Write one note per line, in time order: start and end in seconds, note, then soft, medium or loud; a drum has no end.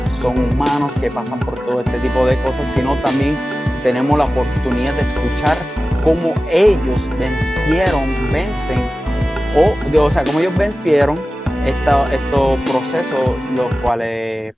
0.00 0.32 A1 loud
0.00 1.82 C3 medium
0.00 1.82 G3 medium
0.00 9.02 A3 medium
0.00 1.84 F#4 medium
0.00 13.89 A4 medium
0.00 closed hi-hat soft
0.06 0.66 C4 medium
0.06 kick loud
0.06 closed hi-hat medium
0.21 0.29 B3 medium
0.21 cross-stick medium
0.21 closed hi-hat soft
0.36 0.60 A1 loud
0.36 0.44 B4 loud
0.36 closed hi-hat medium
0.36 high tom medium
0.51 kick loud
0.51 closed hi-hat medium
0.66 snare loud
0.66 closed hi-hat medium
0.81 closed hi-hat soft
0.81 high tom medium
0.89 cross-stick medium
0.96 1.04 C4 loud
0.96 kick loud
0.96 closed hi-hat medium
1.11 1.23 A3 medium
1.11 closed hi-hat medium
1.26 1.34 B2 loud
1.26 closed hi-hat medium
1.41 kick loud
1.41 cross-stick medium
1.41 closed hi-hat soft
1.56 1.64 B4 loud
1.56 closed hi-hat medium
1.71 closed hi-hat medium
1.86 2.72 B1 loud
1.86 6.62 D3 medium
1.86 1.98 B3 loud
1.86 2.48 D4 loud
1.86 6.62 F#4 medium
1.86 6.62 B4 medium
1.86 kick loud
1.86 cross-stick medium
1.86 closed hi-hat medium
2.16 closed hi-hat medium
2.31 2.39 B4 medium
2.31 kick loud
2.31 closed hi-hat medium
2.34 closed hi-hat soft
2.36 closed hi-hat soft
2.39 closed hi-hat soft
2.41 closed hi-hat soft
2.44 cross-stick medium
2.44 closed hi-hat soft
2.46 3.08 E4 loud
2.46 closed hi-hat medium
2.61 2.69 B3 medium
2.61 closed hi-hat soft
2.76 3.00 B1 loud
2.76 2.84 B4 loud
2.76 kick loud
2.76 closed hi-hat medium
2.76 high tom medium
2.91 closed hi-hat medium
3.06 3.98 D4 loud
3.06 cross-stick medium
3.06 snare loud
3.06 closed hi-hat medium
3.21 kick loud
3.21 closed hi-hat soft
3.29 closed hi-hat medium
3.36 3.44 B3 loud
3.51 3.63 A3 medium
3.51 cross-stick medium
3.51 closed hi-hat medium
3.66 3.74 B2 loud
3.66 kick loud
3.66 closed hi-hat medium
3.81 closed hi-hat soft
3.86 closed hi-hat soft
3.91 closed hi-hat soft
3.96 4.28 C4 loud
3.96 4.04 B4 loud
3.96 closed hi-hat medium
4.06 closed hi-hat soft
4.11 kick loud
4.11 closed hi-hat medium
4.26 5.12 B1 loud
4.26 4.38 B3 loud
4.26 6.36 D4 loud
4.26 closed hi-hat medium
4.56 kick loud
4.56 closed hi-hat medium
4.71 4.79 B4 medium
4.71 cross-stick medium
4.71 closed hi-hat medium
4.86 closed hi-hat medium
5.01 5.09 B3 medium
5.01 kick loud
5.01 closed hi-hat soft
5.16 5.40 B1 loud
5.16 5.24 B4 loud
5.16 cross-stick medium
5.16 closed hi-hat medium
5.31 closed hi-hat medium
5.46 kick loud
5.46 snare loud
5.46 closed hi-hat medium
5.54 closed hi-hat soft
5.61 high tom medium
5.76 5.88 A1 medium
5.76 5.84 B3 loud
5.76 cross-stick soft
5.76 closed hi-hat medium
5.80 cross-stick soft
5.84 cross-stick soft
5.88 6.15 B1 loud
5.88 5.99 B3 medium
5.88 kick loud
5.88 cross-stick soft
5.88 closed hi-hat medium
5.95 cross-stick soft
5.99 cross-stick soft
6.03 6.11 B3 loud
6.03 cross-stick soft
6.03 closed hi-hat medium
6.21 6.29 B3 medium
6.21 closed hi-hat soft
6.24 closed hi-hat soft
6.26 closed hi-hat soft
6.29 closed hi-hat soft
6.31 closed hi-hat soft
6.34 6.44 F#4 medium
6.34 kick loud
6.34 cross-stick medium
6.34 closed hi-hat soft
6.36 closed hi-hat medium
6.66 7.52 A1 loud
6.66 11.42 C3 medium
6.66 11.42 G3 medium
6.66 6.78 B3 loud
6.66 7.16 C4 loud
6.66 11.42 E4 medium
6.66 closed hi-hat medium
6.96 kick loud
6.96 closed hi-hat medium
7.11 7.19 B4 medium
7.11 cross-stick soft
7.11 closed hi-hat medium
7.19 7.28 B4 medium
7.26 7.88 A4 loud
7.26 closed hi-hat medium
7.41 7.49 B3 medium
7.41 kick loud
7.41 closed hi-hat soft
7.56 7.80 A1 loud
7.56 7.64 B4 loud
7.56 closed hi-hat medium
7.56 high tom loud
7.71 cross-stick medium
7.71 closed hi-hat medium
7.86 8.87 G1 medium
7.86 8.46 G4 loud
7.86 kick loud
7.86 snare loud
7.86 closed hi-hat medium
8.16 8.24 B3 loud
8.16 cross-stick soft
8.16 closed hi-hat medium
8.19 cross-stick soft
8.21 cross-stick soft
8.24 cross-stick soft
8.26 cross-stick soft
8.29 8.43 A3 medium
8.29 kick loud
8.29 cross-stick soft
8.29 closed hi-hat medium
8.46 8.54 B2 loud
8.46 9.02 F#4 loud
8.46 closed hi-hat medium
8.61 closed hi-hat soft
8.76 8.84 B4 loud
8.76 kick loud
8.76 cross-stick medium
8.76 closed hi-hat medium
8.91 closed hi-hat medium
9.06 9.92 A1 loud
9.06 9.18 B3 loud
9.06 9.98 E4 loud
9.06 13.89 B4 medium
9.06 closed hi-hat medium
9.21 kick loud
9.36 cross-stick medium
9.36 closed hi-hat medium
9.51 9.59 B4 medium
9.51 closed hi-hat medium
9.66 kick loud
9.66 closed hi-hat medium
9.81 9.89 B3 medium
9.81 cross-stick medium
9.81 closed hi-hat soft
9.96 10.20 A1 loud
9.96 10.86 D4 medium
9.96 10.04 B4 loud
9.96 closed hi-hat medium
9.96 high tom loud
10.11 kick loud
10.11 closed hi-hat soft
10.26 snare loud
10.26 closed hi-hat medium
10.41 cross-stick medium
10.41 closed hi-hat soft
10.56 10.64 B3 loud
10.56 kick loud
10.56 closed hi-hat medium
10.71 10.83 A3 medium
10.71 closed hi-hat medium
10.86 10.94 B2 loud
10.86 closed hi-hat medium
11.01 kick loud
11.01 cross-stick medium
11.01 closed hi-hat soft
11.16 11.24 B4 loud
11.16 closed hi-hat medium
11.31 closed hi-hat medium
11.46 12.32 B1 loud
11.46 13.89 D3 medium
11.46 13.89 A3 medium
11.46 11.58 B3 loud
11.46 12.38 B3 loud
11.46 13.84 F#4 loud
11.46 kick loud
11.46 cross-stick medium
11.46 closed hi-hat medium
11.76 closed hi-hat medium
11.91 11.99 B4 medium
11.91 kick loud
11.91 closed hi-hat medium
12.06 cross-stick medium
12.06 closed hi-hat medium
12.21 12.29 B3 medium
12.21 closed hi-hat soft
12.36 12.60 B1 loud
12.36 12.98 C4 loud
12.36 12.44 B4 loud
12.36 kick loud
12.36 closed hi-hat medium
12.36 high tom soft
12.39 high tom medium
12.41 high tom medium
12.44 high tom medium
12.46 high tom medium
12.49 high tom medium
12.66 cross-stick medium
12.66 snare loud
12.66 closed hi-hat medium
12.81 closed hi-hat soft
12.91 closed hi-hat soft
12.96 13.04 B3 loud
12.96 13.26 D4 loud
12.96 closed hi-hat soft
13.01 closed hi-hat soft
13.04 closed hi-hat soft
13.11 13.23 A3 medium
13.11 cross-stick medium
13.11 closed hi-hat medium
13.14 cross-stick soft
13.14 closed hi-hat soft
13.16 closed hi-hat soft
13.19 cross-stick soft
13.19 closed hi-hat medium
13.21 closed hi-hat soft
13.24 cross-stick soft
13.24 closed hi-hat soft
13.26 13.34 B2 loud
13.26 13.58 C4 loud
13.26 kick loud
13.26 closed hi-hat medium
13.31 cross-stick soft
13.36 cross-stick soft
13.41 closed hi-hat soft
13.56 13.89 B3 loud
13.56 13.64 B4 loud
13.56 closed hi-hat medium
13.71 kick loud
13.71 cross-stick medium
13.71 closed hi-hat medium
13.74 cross-stick soft
13.76 cross-stick soft
13.79 cross-stick soft
13.84 13.89 B1 loud
13.84 13.89 B3 loud
13.84 cross-stick soft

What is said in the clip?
son humanos, que pasan por todo este tipo de cosas, sino también tenemos la oportunidad de escuchar cómo ellos vencieron, vencen o, o sea, como ellos vencieron estos procesos los cuales,